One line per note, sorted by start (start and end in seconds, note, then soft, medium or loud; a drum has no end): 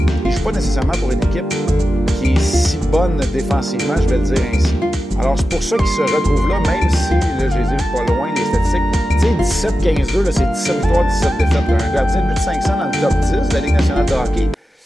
0.00 0.17 D2 loud
0.00 14.54 D3 medium
0.00 1.20 G3 medium
0.00 14.54 G3 medium
0.00 1.21 A#3 medium
0.00 14.54 A#3 medium
0.00 1.22 D4 medium
0.00 1.23 F4 medium
0.00 14.54 F4 medium
0.00 14.54 G4 medium
0.00 1.24 A#4 medium
0.08 0.24 G4 medium
0.08 snare medium
0.08 shaker soft
0.24 0.34 G1 medium
0.24 0.35 F4 loud
0.36 0.50 D1 medium
0.36 0.93 D3 medium
0.36 kick medium
0.36 open hi-hat loud
0.36 darbuka ka medium
0.36 shaker medium
0.53 0.62 G1 medium
0.53 darbuka ka soft
0.53 shaker soft
0.65 0.78 G1 medium
0.65 shaker soft
0.82 0.91 F1 loud
0.82 kick loud
0.93 1.17 G1 loud
0.93 open hi-hat medium
0.93 claves medium
0.93 shaker medium
1.10 darbuka ka medium
1.10 shaker soft
1.20 1.35 G1 loud
1.20 2.04 G3 medium
1.20 1.50 G3 loud
1.20 2.05 A#3 medium
1.20 2.05 D4 medium
1.20 2.06 F4 medium
1.20 kick loud
1.20 shaker soft
1.24 2.06 A#4 medium
1.51 1.66 D3 medium
1.51 open hi-hat loud
1.51 claves medium
1.51 shaker medium
1.67 2.19 G1 medium
1.67 1.78 D3 medium
1.67 darbuka dum loud
1.67 shaker medium
1.80 2.07 D4 medium
1.80 shaker soft
1.96 darbuka ka soft
2.06 3.47 G3 medium
2.06 3.47 A#3 medium
2.06 2.17 A#3 medium
2.06 3.48 D4 medium
2.06 3.49 F4 medium
2.06 kick loud
2.06 open hi-hat medium
2.06 shaker medium
2.10 3.49 A#4 medium
2.25 2.46 D2 loud
2.25 darbuka dum medium
2.25 claves medium
2.25 shaker soft
2.36 2.52 G4 medium
2.36 snare medium
2.36 shaker soft
2.53 2.63 D2 medium
2.53 2.64 F4 loud
2.53 darbuka tek soft
2.65 3.21 D3 medium
2.65 kick loud
2.65 open hi-hat medium
2.65 darbuka dum medium
2.65 shaker medium
2.81 3.47 G1 loud
2.81 darbuka ka soft
2.81 darbuka tek medium
2.81 shaker soft
2.93 shaker soft
3.22 kick medium
3.22 open hi-hat medium
3.22 shaker medium
3.39 darbuka ka soft
3.39 shaker soft
3.49 4.33 G3 medium
3.49 3.78 G3 medium
3.49 4.33 A#3 medium
3.49 4.34 D4 medium
3.49 4.34 F4 medium
3.49 kick loud
3.49 shaker soft
3.53 4.35 A#4 medium
3.68 darbuka tek medium
3.79 3.95 D3 medium
3.79 open hi-hat medium
3.79 claves medium
3.79 shaker medium
3.96 4.47 G1 medium
3.96 4.07 D3 medium
3.96 darbuka tek soft
3.96 darbuka dum medium
3.96 shaker soft
4.08 4.35 D4 medium
4.08 shaker soft
4.26 darbuka ka soft
4.26 darbuka tek soft
4.34 5.75 G3 medium
4.34 5.76 A#3 medium
4.34 4.46 A#3 medium
4.34 5.76 D4 medium
4.34 5.77 F4 medium
4.34 5.77 A#4 medium
4.34 kick loud
4.34 open hi-hat medium
4.34 shaker medium
4.52 4.74 D2 loud
4.52 darbuka dum medium
4.52 claves medium
4.52 shaker soft
4.65 4.81 G4 medium
4.65 snare medium
4.65 shaker soft
4.82 4.92 F4 loud
4.93 kick medium
4.93 open hi-hat medium
4.93 darbuka ka soft
4.93 shaker medium
5.10 5.47 G1 medium
5.10 5.17 G3 medium
5.10 darbuka ka soft
5.10 shaker soft
5.22 5.37 G3 medium
5.22 shaker soft
5.39 5.50 C4 medium
5.39 kick loud
5.51 5.64 D1 medium
5.51 open hi-hat medium
5.51 claves medium
5.51 shaker medium
5.67 darbuka ka medium
5.67 shaker soft
5.73 6.61 G3 medium
5.73 5.80 D6 medium
5.78 5.92 G1 loud
5.78 6.07 G3 medium
5.78 6.62 A#3 medium
5.78 6.62 D4 medium
5.78 6.63 F4 medium
5.78 6.63 A#4 medium
5.78 6.36 C6 loud
5.78 kick loud
5.78 shaker soft
6.08 6.23 D3 medium
6.08 open hi-hat medium
6.08 claves medium
6.08 shaker medium
6.24 6.76 G1 medium
6.24 6.35 D3 medium
6.24 darbuka dum medium
6.24 shaker soft
6.36 6.64 D4 medium
6.36 6.52 C6 loud
6.36 shaker soft
6.53 6.67 A#5 medium
6.53 darbuka ka soft
6.63 8.04 G3 medium
6.63 8.05 A#3 medium
6.63 6.75 A#3 medium
6.63 8.05 D4 medium
6.63 8.06 F4 medium
6.63 8.06 A#4 medium
6.63 6.94 A5 loud
6.63 kick loud
6.63 open hi-hat medium
6.63 shaker medium
6.81 7.03 D2 loud
6.81 darbuka dum medium
6.81 claves medium
6.81 shaker soft
6.93 7.10 G4 medium
6.93 7.52 G5 loud
6.93 snare medium
6.93 shaker soft
7.11 7.20 D2 medium
7.11 7.21 F4 loud
7.11 darbuka tek soft
7.22 7.78 D3 medium
7.22 kick medium
7.22 open hi-hat medium
7.22 darbuka dum medium
7.22 shaker medium
7.39 8.03 G1 loud
7.39 darbuka ka soft
7.39 darbuka tek medium
7.39 shaker soft
7.51 7.69 F5 medium
7.51 shaker soft
7.68 7.81 G5 medium
7.79 8.07 A5 loud
7.79 kick medium
7.79 open hi-hat medium
7.79 shaker medium
7.96 darbuka ka medium
7.96 shaker soft
8.05 8.89 G3 medium
8.05 8.35 G3 loud
8.05 8.90 A#3 medium
8.05 8.91 D4 medium
8.05 8.91 F4 medium
8.05 9.75 A#5 loud
8.05 kick loud
8.05 shaker soft
8.09 8.92 A#4 medium
8.25 darbuka tek medium
8.36 8.52 D3 medium
8.36 open hi-hat loud
8.36 claves medium
8.36 shaker medium
8.53 9.04 G1 medium
8.53 8.64 D3 medium
8.53 darbuka tek soft
8.53 darbuka dum loud
8.53 shaker soft
8.65 8.92 D4 medium
8.65 shaker soft
8.82 darbuka ka soft
8.82 darbuka tek soft
8.91 10.32 G3 medium
8.91 10.33 A#3 medium
8.91 9.03 A#3 medium
8.91 10.33 D4 medium
8.91 10.34 F4 medium
8.91 10.34 A#4 medium
8.91 kick loud
8.91 open hi-hat medium
8.91 shaker medium
9.10 9.31 D2 loud
9.10 darbuka dum medium
9.10 claves medium
9.10 shaker soft
9.22 9.38 G4 medium
9.22 snare medium
9.22 shaker soft
9.39 9.48 G1 medium
9.39 9.50 F4 loud
9.51 9.64 D1 medium
9.51 10.07 D3 medium
9.51 kick medium
9.51 open hi-hat loud
9.51 darbuka ka soft
9.51 shaker medium
9.68 9.77 G1 medium
9.68 darbuka ka medium
9.68 shaker soft
9.79 9.93 G1 medium
9.79 shaker soft
9.96 10.05 F1 loud
9.96 kick loud
10.08 10.32 G1 medium
10.08 open hi-hat medium
10.08 claves medium
10.08 shaker medium
10.25 darbuka ka medium
10.25 shaker soft
10.35 10.50 G1 loud
10.35 11.19 G3 medium
10.35 10.64 G3 medium
10.35 11.19 A#3 medium
10.35 11.19 D4 medium
10.35 11.20 F4 medium
10.35 11.20 A#4 medium
10.35 10.63 F5 loud
10.35 kick loud
10.35 shaker soft
10.65 10.81 D3 medium
10.65 10.85 F5 loud
10.65 open hi-hat medium
10.65 claves medium
10.65 shaker medium
10.82 11.33 G1 medium
10.82 10.93 D3 medium
10.82 11.22 A5 loud
10.82 darbuka dum medium
10.82 shaker soft
10.94 11.21 D4 medium
10.94 shaker soft
11.11 darbuka ka medium
11.20 12.61 G3 medium
11.20 12.62 A#3 medium
11.20 11.32 A#3 medium
11.20 12.62 D4 medium
11.20 12.63 F4 medium
11.20 12.63 A#4 medium
11.20 11.33 G5 medium
11.20 kick loud
11.20 open hi-hat loud
11.20 shaker medium
11.31 11.42 A5 medium
11.39 11.60 D2 loud
11.39 14.37 G5 loud
11.39 darbuka dum medium
11.39 claves medium
11.39 shaker soft
11.51 11.67 G4 medium
11.51 snare medium
11.51 shaker soft
11.68 11.77 D2 medium
11.68 11.79 F4 loud
11.68 darbuka tek soft
11.79 12.36 D3 medium
11.79 kick medium
11.79 open hi-hat medium
11.79 darbuka dum loud
11.79 shaker medium
11.96 12.61 G1 loud
11.96 darbuka ka medium
11.96 darbuka tek medium
11.96 shaker soft
12.08 shaker soft
12.36 kick medium
12.36 open hi-hat medium
12.36 shaker medium
12.53 darbuka ka medium
12.53 shaker soft
12.63 13.47 G3 medium
12.63 12.93 G3 loud
12.63 13.47 A#3 medium
12.63 13.48 D4 medium
12.63 13.48 F4 medium
12.63 kick loud
12.63 shaker soft
12.67 13.49 A#4 medium
12.81 darbuka tek medium
12.93 13.09 D3 medium
12.93 open hi-hat loud
12.93 claves medium
12.93 shaker medium
13.10 13.62 G1 medium
13.10 13.21 D3 medium
13.10 darbuka tek soft
13.10 darbuka dum loud
13.10 shaker soft
13.22 13.50 D4 medium
13.22 shaker soft
13.39 darbuka ka medium
13.39 darbuka tek soft
13.49 14.54 G3 medium
13.49 14.54 A#3 medium
13.49 13.60 A#3 medium
13.49 14.54 D4 medium
13.49 14.54 F4 medium
13.49 kick loud
13.49 open hi-hat loud
13.49 shaker medium
13.53 14.54 A#4 medium
13.67 13.88 D2 loud
13.67 darbuka dum medium
13.67 claves medium
13.67 shaker soft
13.79 13.95 G4 medium
13.79 snare medium
13.79 shaker soft
13.96 14.05 G1 medium
13.96 14.07 F4 loud
14.07 14.21 D1 medium
14.07 14.54 D3 medium
14.07 kick medium
14.07 open hi-hat loud
14.07 darbuka ka soft
14.07 shaker medium
14.25 14.34 G1 medium
14.25 darbuka ka medium
14.25 shaker soft
14.36 14.49 G1 medium
14.36 shaker soft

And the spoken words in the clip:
ne joue pas nécessairement pour une équipe qui est si bonne défensivement, je vais le dire ainsi. Alors, c'est pour ça qu'il se retrouve là, même si, là, je les ai pas loin, les statistiques. Tu sais, 17-15-2, c'est 17 victoires, 17 défaites. Un gardien de but de 500 dans le top 10 de la Ligue nationale de hockey,